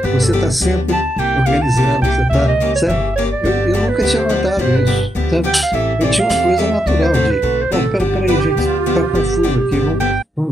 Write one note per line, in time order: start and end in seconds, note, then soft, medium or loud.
0.03 0.49 G1 medium
0.03 0.22 D3 medium
0.03 0.23 F3 medium
0.03 0.22 B3 medium
0.03 0.23 D4 medium
0.03 0.23 G4 medium
0.03 0.25 B4 medium
0.23 0.50 A4 medium
0.33 0.43 D3 medium
0.33 0.43 F3 medium
0.33 0.43 B3 medium
0.33 0.43 D4 medium
0.33 0.43 G4 medium
0.60 1.06 D2 medium
0.60 0.79 D3 medium
0.60 0.80 F3 medium
0.60 0.80 B3 medium
0.60 0.80 D4 medium
0.60 0.80 G4 medium
0.88 0.99 D3 medium
0.88 0.99 F3 medium
0.88 0.99 B3 medium
0.88 0.99 D4 medium
0.88 1.00 G4 medium
0.92 1.21 A5 medium
1.16 1.62 C2 medium
1.16 1.36 C3 medium
1.16 1.37 G3 medium
1.16 1.37 A#3 medium
1.16 1.37 E4 medium
1.16 1.37 G4 medium
1.16 1.48 G5 medium
1.46 1.56 C3 medium
1.46 1.56 G3 medium
1.46 1.57 A#3 medium
1.46 1.57 E4 medium
1.46 1.57 G4 medium
1.46 1.63 F5 medium
1.62 2.01 A5 loud
1.74 1.98 A#1 medium
1.74 1.94 C3 medium
1.74 1.94 G3 medium
1.74 1.94 A#3 medium
1.74 1.94 E4 medium
1.74 1.95 G4 medium
2.02 2.26 C2 medium
2.02 2.13 C3 medium
2.02 2.14 G3 medium
2.02 2.14 A#3 medium
2.02 2.14 E4 medium
2.02 2.14 G4 medium
2.02 2.29 G5 medium
2.29 2.76 C#2 medium
2.29 2.51 C#3 medium
2.29 2.51 E3 medium
2.29 2.45 E5 medium
2.33 2.51 A#3 medium
2.33 2.51 C#4 medium
2.33 2.51 G4 medium
2.48 2.74 D#5 medium
2.60 2.70 C#3 medium
2.60 2.71 E3 medium
2.60 2.71 A#3 medium
2.60 2.71 C#4 medium
2.60 2.71 G4 medium
2.76 2.81 C#5 medium
2.87 3.33 G1 medium
2.87 3.07 C#3 medium
2.87 3.07 E3 medium
2.87 3.08 A#3 medium
2.87 3.08 C#4 medium
2.87 3.08 G4 medium
2.87 3.14 E5 medium
3.16 3.27 C#3 medium
3.16 3.28 E3 medium
3.16 3.28 A#3 medium
3.16 3.28 C#4 medium
3.16 3.28 G4 medium
3.16 3.23 C#5 medium
3.32 3.90 D5 medium
3.44 3.90 G1 medium
3.44 3.64 D3 medium
3.44 3.64 F3 medium
3.44 3.64 B3 medium
3.44 3.64 D4 medium
3.44 3.64 G4 medium
3.74 3.84 D3 medium
3.74 3.84 F3 medium
3.74 3.84 B3 medium
3.74 3.84 D4 medium
3.74 3.84 G4 medium
3.89 4.20 B4 medium
4.01 4.47 D2 medium
4.01 4.21 D3 medium
4.01 4.21 F3 medium
4.01 4.21 B3 medium
4.01 4.21 D4 medium
4.01 4.22 G4 medium
4.18 4.47 C5 medium
4.29 4.40 D3 medium
4.29 4.40 F3 medium
4.29 4.40 B3 medium
4.29 4.40 D4 medium
4.29 4.41 G4 medium
4.48 4.63 D5 medium
4.57 5.03 G1 medium
4.57 4.77 D3 medium
4.57 4.78 F3 medium
4.57 4.78 B3 medium
4.57 4.78 D4 medium
4.57 4.78 G4 medium
4.61 4.78 C5 medium
4.76 5.04 B4 medium
4.87 4.97 D3 medium
4.87 4.97 F3 medium
4.87 4.98 B3 medium
4.87 4.98 D4 medium
4.87 4.97 G4 medium
5.15 5.61 D2 medium
5.15 5.34 D3 medium
5.15 5.34 F3 medium
5.15 5.34 B3 medium
5.15 5.34 D4 medium
5.15 5.35 G4 medium
5.43 5.54 D3 medium
5.43 5.54 F3 medium
5.43 5.55 B3 medium
5.43 5.55 D4 medium
5.43 5.55 G4 medium
5.43 5.60 G5 medium
5.62 5.73 F5 medium
5.72 6.18 A1 medium
5.72 5.91 E3 medium
5.72 5.92 G3 medium
5.72 5.92 C4 medium
5.72 5.92 E4 medium
5.72 5.92 A4 medium
5.72 6.05 E5 loud
6.01 6.11 E3 medium
6.01 6.11 G3 medium
6.01 6.11 C4 medium
6.01 6.12 E4 medium
6.01 6.12 A4 medium
6.01 6.21 D5 medium
6.19 6.60 F5 loud
6.29 6.75 E2 medium
6.29 6.48 E3 medium
6.29 6.48 G3 medium
6.29 6.48 C4 medium
6.29 6.48 E4 medium
6.29 6.49 A4 medium
6.58 6.68 E3 medium
6.58 6.68 G3 medium
6.58 6.69 C4 medium
6.58 6.69 E4 medium
6.58 6.69 A4 medium
6.58 6.88 E5 medium
6.86 7.32 D2 medium
6.86 7.05 D3 medium
6.86 7.05 A3 medium
6.86 7.06 C4 medium
6.86 7.06 F#4 medium
6.86 7.06 A4 medium
6.86 7.04 D5 medium
7.02 7.33 C5 medium
7.14 7.25 D3 medium
7.14 7.25 A3 medium
7.14 7.25 C4 medium
7.14 7.25 F#4 medium
7.14 7.25 A4 medium
7.31 7.64 B4 loud
7.42 7.67 B1 medium
7.42 7.62 D3 medium
7.42 7.61 A3 medium
7.42 7.62 C4 medium
7.42 7.62 F#4 medium
7.42 7.62 A4 medium
7.62 7.72 C5 medium
7.71 7.96 A1 medium
7.71 7.82 D3 medium
7.71 7.82 A3 medium
7.71 7.82 C4 medium
7.71 7.82 F#4 medium
7.71 7.82 A4 medium
7.71 7.99 A4 medium
8.00 8.45 G1 medium
8.00 8.19 D3 medium
8.00 8.19 F3 medium
8.00 8.19 B3 medium
8.00 8.19 D4 medium
8.00 9.95 G4 medium
8.00 8.19 G4 medium
8.28 8.38 D3 medium
8.28 8.39 F3 medium
8.28 8.39 B3 medium
8.28 8.39 D4 medium
8.28 8.39 G4 medium
8.28 8.38 B4 loud
8.37 8.64 G4 medium
8.57 9.02 D2 medium
8.57 8.76 D3 medium
8.57 8.76 F3 medium
8.57 8.76 B3 medium
8.57 8.76 D4 medium
8.57 8.76 G4 medium
8.65 9.19 F4 medium
8.86 8.96 D3 medium
8.86 8.96 F3 medium
8.86 8.96 B3 medium
8.86 8.96 D4 medium
8.86 8.96 G4 medium
9.13 9.59 G1 medium
9.13 9.33 D3 medium
9.13 9.33 F3 medium
9.13 9.33 B3 medium
9.13 9.33 D4 medium
9.13 9.33 G4 medium
9.43 9.53 D3 medium
9.43 9.53 F3 medium
9.43 9.54 B3 medium
9.43 9.54 D4 medium
9.43 9.53 G4 medium
9.71 10.16 G1 medium
9.71 9.90 D3 medium
9.71 9.90 F3 medium
9.71 9.90 B3 medium
9.71 9.90 D4 medium
9.71 9.91 G4 medium
10.00 10.10 D3 medium
10.00 10.10 F3 medium
10.00 10.10 B3 medium
10.00 10.10 D4 medium
10.00 10.10 G4 medium
10.00 10.23 G5 medium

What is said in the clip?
Você está sempre organizando, você está, sabe? Eu, eu nunca tinha notado isso, sabe? Eu tinha uma coisa natural de, não, espera, aí, gente, está confuso aqui, vamos, vamos,